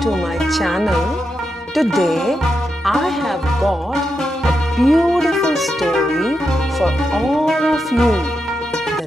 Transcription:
0.00 0.39 C#4 medium
0.12 0.35 A#4 soft
0.12 tabla ge soft
0.37 0.91 D#4 loud
0.37 tabla na medium
0.37 tabla ge medium
0.62 0.87 A#4 soft
0.62 tabla te medium
0.88 1.63 A#3 medium
0.88 tabla na loud
0.88 tabla ge loud
1.39 1.65 A#4 soft
1.39 tabla na medium
1.67 1.90 A#4 soft
1.91 2.15 C#4 loud
1.91 tabla na medium
2.16 2.42 C4 medium
2.16 tabla te medium
2.41 2.66 A#3 medium
2.41 tabla na medium
2.41 tabla ge medium
2.69 2.91 A#4 soft
2.92 3.19 C#4 loud
2.92 tabla na medium
3.17 3.45 C4 medium
3.17 tabla te medium
3.43 3.68 A#3 medium
3.43 tabla na medium
3.43 tabla ge medium
3.93 4.19 C#4 loud
3.93 tabla na medium
4.18 4.43 C4 loud
4.18 tabla te medium
4.44 5.17 A#3 medium
4.44 4.58 A#4 soft
4.44 tabla na loud
4.44 tabla ge loud
4.59 4.70 A#4 soft
4.71 4.82 A#4 soft
4.83 5.06 A#4 soft
4.94 tabla na medium
5.08 5.31 A#4 soft
5.20 5.32 D#4 medium
5.20 tabla na medium
5.32 5.46 G4 medium
5.43 5.55 A#4 loud
5.43 tabla tin medium
5.55 5.68 C#5 loud
5.68 5.81 A#4 medium
5.82 5.93 G#4 medium
5.93 6.08 G4 medium
5.93 tabla na medium
6.08 6.20 D#4 medium
6.21 6.45 A#4 soft
6.21 tabla na medium
6.40 6.46 C#4 medium
6.46 6.98 C4 medium
6.46 tabla na medium
6.46 tabla ge medium
6.59 6.71 A#4 soft
6.71 6.84 A#4 soft
6.71 tabla te medium
6.85 7.08 A#4 soft
6.85 tabla ge medium
6.97 7.49 C#4 medium
6.97 tabla te medium
7.10 7.33 A#4 soft
7.10 tabla te medium
7.22 tabla ke medium
7.35 tabla te medium
7.47 7.99 D#4 loud
7.47 tabla te medium
7.59 7.71 A#4 soft
7.59 tabla te medium
7.72 7.84 A#4 soft
7.72 tabla ke medium
7.85 8.08 A#4 soft
7.85 tabla te medium
7.97 8.75 A#3 medium
7.97 tabla na loud
7.97 tabla ge loud
8.11 8.22 A#4 soft
8.23 8.35 A#4 soft
8.36 8.59 A#4 soft
8.48 tabla na medium
8.61 8.72 A#4 soft
8.73 8.86 A#4 loud
8.87 8.98 G#4 loud

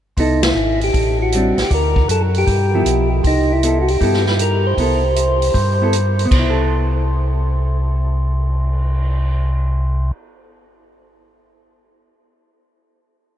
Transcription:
0.17 0.53 C2 medium
0.17 0.41 B3 soft
0.17 0.43 D#4 medium
0.17 0.41 E4 soft
0.17 0.42 A4 medium
0.17 kick soft
0.17 open hi-hat soft
0.43 0.80 E4 medium
0.43 snare medium
0.43 ride medium
0.55 0.91 G#1 medium
0.81 1.18 G4 medium
0.81 open hi-hat soft
0.93 1.54 A1 medium
0.93 kick soft
0.93 open hi-hat soft
1.22 1.61 F#4 medium
1.32 1.57 G3 soft
1.32 1.57 C4 soft
1.32 1.57 D4 medium
1.32 closed hi-hat soft
1.57 1.64 A1 soft
1.57 snare soft
1.57 open hi-hat soft
1.62 1.72 G4 medium
1.70 2.06 D2 medium
1.70 2.09 A#4 medium
1.70 kick soft
1.70 open hi-hat soft
1.96 kick soft
2.08 2.45 F#2 medium
2.08 2.22 A4 medium
2.08 closed hi-hat soft
2.34 3.10 G4 loud
2.34 open hi-hat soft
2.47 2.83 G2 medium
2.47 kick soft
2.47 open hi-hat soft
2.74 3.23 F3 medium
2.74 3.23 B3 medium
2.74 3.23 E4 medium
2.85 3.22 B1 medium
2.85 closed hi-hat medium
3.23 3.97 C2 medium
3.23 3.52 D#4 medium
3.23 kick soft
3.23 open hi-hat soft
3.52 3.79 E4 medium
3.63 3.86 B3 soft
3.63 3.87 E4 medium
3.63 3.87 A4 medium
3.63 closed hi-hat soft
3.81 3.90 F#4 medium
3.88 4.25 G4 medium
3.88 open hi-hat soft
4.01 4.74 G2 medium
4.01 4.25 B3 medium
4.01 4.25 E4 medium
4.01 4.25 A4 medium
4.01 kick soft
4.01 open hi-hat soft
4.14 snare soft
4.26 4.34 B4 medium
4.26 snare soft
4.39 4.67 A#4 medium
4.39 closed hi-hat medium
4.67 5.90 C5 medium
4.77 5.51 C2 medium
4.77 5.02 B3 soft
4.77 5.02 E4 soft
4.77 5.02 A4 medium
4.77 kick soft
4.77 open hi-hat soft
5.16 closed hi-hat soft
5.42 open hi-hat soft
5.54 6.27 G2 medium
5.54 kick soft
5.54 open hi-hat soft
5.82 5.93 B3 medium
5.82 5.93 E4 medium
5.82 5.94 A4 medium
5.93 closed hi-hat medium
6.19 open hi-hat soft
6.25 10.83 B3 medium
6.31 10.11 C2 medium
6.31 kick soft
6.31 crash medium
6.39 10.90 E4 medium
6.50 10.95 A4 medium
6.57 cymbal swell soft

